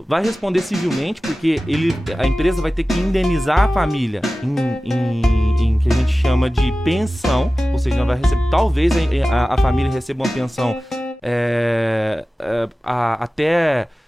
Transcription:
0.24 snare
0.57 snare
0.74 snare
0.90 snare
1.23 snare
1.57 mid tom
1.73 mid tom
1.90 mid tom
2.06 mid tom
2.23 F1 F4, kick, closed hi-hat
2.57 closed hi-hat
2.90 D#4, snare, closed hi-hat
3.23 F4, closed hi-hat
3.57 G#1 G4, kick, closed hi-hat
3.90 closed hi-hat
4.23 D#4, snare, closed hi-hat
4.57 C4, closed hi-hat
4.90 C4, closed hi-hat
5.23 C#2 F4, kick, closed hi-hat
5.57 closed hi-hat
5.90 D#4, snare, closed hi-hat
6.24 F4, closed hi-hat
6.57 F2 G#4, kick, closed hi-hat
6.91 closed hi-hat
7.24 C2 F4, snare, closed hi-hat
7.58 C#4, closed hi-hat
7.91 C#4, closed hi-hat
8.24 C2 F4, kick, closed hi-hat
8.58 closed hi-hat
8.91 D#4, snare, closed hi-hat
9.24 F4, closed hi-hat
9.58 D#2 G4, kick, closed hi-hat
9.91 closed hi-hat
10.24 D#4, snare, closed hi-hat
10.58 C4, closed hi-hat
10.91 C4, closed hi-hat

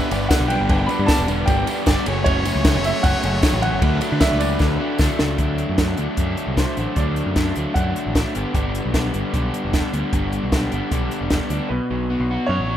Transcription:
Already playing: G3 B3 D4 G4 B4 D5 E5
0.11 G1 G2 D3 G3 B3 D4, ride, tambourine
0.29 G2 D3 G3 B3 D4 F#5, kick, snare, ride, tambourine
0.40 B1
0.48 G2 D3 G3 B3 D4 G5, ride, tambourine
0.61 G1
0.69 G1 G2 D3 G3 B3 D4, kick, ride, tambourine
0.86 G2 D3 G3 B3 B5, ride
0.90 D4, tambourine
0.99 G2
1.06 G2 D3 G3 B3 D4 A5, kick, snare, ride, tambourine
1.19 E1
1.28 G2 D3 G3 B3 D4, ride, tambourine
1.46 G1 G2 D3 G3 B3 D4 G5, kick, ride, tambourine
1.67 G2 D3 G3 B3 D4, ride, tambourine
1.86 G1 G2 D3 G3 B3 D4 D5, kick, snare, ride, tambourine
2.06 F#1 F#2 C#3 F#3 A3 C#4 F#4 C#5, ride, tambourine
2.24 F#1 F#2 C#3 F#3 A3 C#4 C#5, kick, ride, tambourine
2.45 F#2 C#3 F#3 A3 C#4, ride, tambourine
2.56 C#2
2.65 F#2 C#3 F#3 A3 C#4, kick, snare, ride, tambourine
2.75 F#1
2.84 F#2 C#3 F#3 A3 C#4 E5, ride, tambourine
3.03 F#1 F#2 C#3 F#3 A3 C#4 F#5, kick, ride, tambourine
3.23 F#1 F#2 C#3 F#3 A3 C#4, ride, tambourine
3.42 F#2 C#3 F#3 A3 C#4, kick, snare, ride, tambourine
3.53 A1
3.62 F#2 C#3 F#3 A3 C#4 F#5, ride, tambourine
3.73 F#1
3.82 D2 D3 F#3 A3 D4 B4 D5, kick, ride, tambourine
4.01 D3 F#3 A3 D4, ride, tambourine
4.12 D3
4.20 D3 F#3 A3 D4 E5, kick, snare, ride, tambourine
4.32 C#2
4.39 D3 F#3 A3 D4 D5, ride, tambourine
4.59 D2 D3 F#3 A3 D4, kick, snare, tambourine
4.81 D3 F#3 A3 D4
4.98 D2 D3 F#3 A3 D4 A4, kick, snare, tambourine
5.19 C#2 D3 F#3 A3 D4, snare
5.38 D2 D3 F#3 A3 D4, kick, closed hi-hat
5.58 closed hi-hat
5.69 F#2
5.78 D3 F#3 A3 D4, kick, snare, closed hi-hat
5.97 D2 F#3 A3 D4, closed hi-hat
6.17 F#2 D3 F#3 A3 D4, kick, closed hi-hat
6.37 closed hi-hat
6.47 C2
6.57 D3 F#3 A3 D4 C5, kick, snare, closed hi-hat
6.77 A1 F#3 A3 D4, closed hi-hat
6.96 D2 D3 F#3 A3 D4 D5, kick, closed hi-hat
7.16 closed hi-hat
7.26 F#2
7.36 D3 F#3 A3 D4, kick, snare, closed hi-hat
7.56 D2 F#3 A3 D4, closed hi-hat
7.74 F#2 D3 F#3 A3 D4 F#5, kick, closed hi-hat
7.96 closed hi-hat
8.07 A1
8.15 D3 F#3 A3 D4, kick, snare, closed hi-hat
8.35 G1 G2 D3 G3 B3 D4, closed hi-hat
8.54 G1 G2 D3 G3 B3 D4, kick, closed hi-hat
8.75 closed hi-hat
8.86 B1
8.94 D3 G3 B3 D4, kick, snare, closed hi-hat
9.13 G1 G3 B3 D4, closed hi-hat
9.33 B1 G2 D3 G3 B3 D4, kick, closed hi-hat
9.54 closed hi-hat
9.65 E1
9.73 D3 G3 B3 D4, kick, snare, closed hi-hat
9.93 D2 G3 B3 D4, closed hi-hat
10.13 G1 G2 D3 G3 B3 D4, kick, closed hi-hat
10.32 closed hi-hat
10.44 B1
10.52 D3 G3 B3 D4, kick, snare, closed hi-hat
10.72 G1 G3 B3 D4, closed hi-hat
10.91 B1 G2 D3 G3 B3 D4, kick, closed hi-hat
11.11 closed hi-hat
11.21 E1
11.30 D3 G3 B3 D4, kick, snare, closed hi-hat
11.50 D2 G3 B3 D4, closed hi-hat
11.68 B1 B2 D3 B3 D4 B4
11.91 B1 F#3
12.10 B3
12.20 B1
12.30 F#4
12.47 F#2 C#5
12.59 A1
12.69 F#4

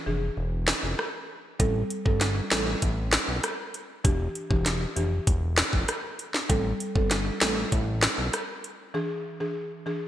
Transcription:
0.06 F1 E3 D4 G#4
0.37 E1
0.68 snare
0.83 F1
0.99 cross-stick
1.59 A1 G3 C4 A4, kick, closed hi-hat
1.90 closed hi-hat
2.05 G1 G3 C4 A4, kick
2.21 snare, closed hi-hat
2.51 A1 G3 C4 A4, snare, closed hi-hat
2.82 A1, kick, closed hi-hat
3.13 snare, closed hi-hat
3.28 B1
3.44 cross-stick, closed hi-hat
3.74 closed hi-hat
4.04 E1 E3 D4 G4, kick, closed hi-hat
4.35 closed hi-hat
4.50 E1 E3 D4 G4, kick
4.66 snare, closed hi-hat
4.96 F1 E3 D4 G4, closed hi-hat
5.27 E1, kick, closed hi-hat
5.58 snare, closed hi-hat
5.73 F1, kick
5.88 cross-stick, closed hi-hat
6.19 closed hi-hat
6.34 snare
6.49 A1 G3 C4 A4, kick, closed hi-hat
6.80 closed hi-hat
6.95 G1 G3 C4 A4, kick
7.11 snare, closed hi-hat
7.41 A1 G3 C4 A4, snare, closed hi-hat
7.72 A1, kick, closed hi-hat
8.03 snare, closed hi-hat
8.18 B1
8.33 cross-stick, closed hi-hat
8.64 closed hi-hat
8.94 E3 D4 G#4
9.40 E3 D4 G#4
9.86 E3 D4 G#4

